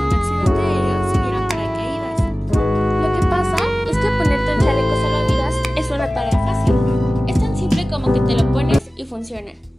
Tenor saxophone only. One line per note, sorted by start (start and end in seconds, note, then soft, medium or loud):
0.00 0.48 G#4 medium
0.47 1.54 F#4 medium
1.52 2.29 E4 medium
2.55 3.60 F#4 medium
3.58 3.85 A#4 loud
3.85 3.95 A#4 medium
3.94 4.63 B4 loud
4.62 5.99 C5 medium